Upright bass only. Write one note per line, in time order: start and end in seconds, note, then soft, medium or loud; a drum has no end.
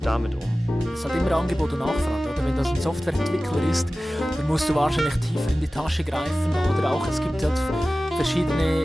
0.03 0.41 C2 medium
0.42 0.79 A#1 medium
0.80 1.18 D2 medium
1.19 1.57 C2 medium
1.58 1.83 D#2 medium
1.84 muted upright bass stroke soft
1.97 2.35 D2 loud
2.36 2.74 C2 medium
2.74 3.13 F2 medium
3.14 3.52 G2 medium
3.53 3.90 F2 medium
3.91 4.30 D#2 medium
4.31 4.55 D2 medium
4.58 muted upright bass stroke soft
4.71 5.08 C2 medium
5.09 5.47 A#1 medium
5.48 5.72 D2 loud
5.73 muted upright bass stroke soft
5.86 6.24 D#2 medium
6.25 6.63 F2 medium
6.65 7.03 G2 medium
7.04 7.42 C2 medium
7.43 7.57 D2 medium
7.57 7.69 C2 medium
7.69 7.81 A1 medium
7.82 8.19 D#2 loud
8.21 8.59 C2 medium
8.60 8.84 D2 medium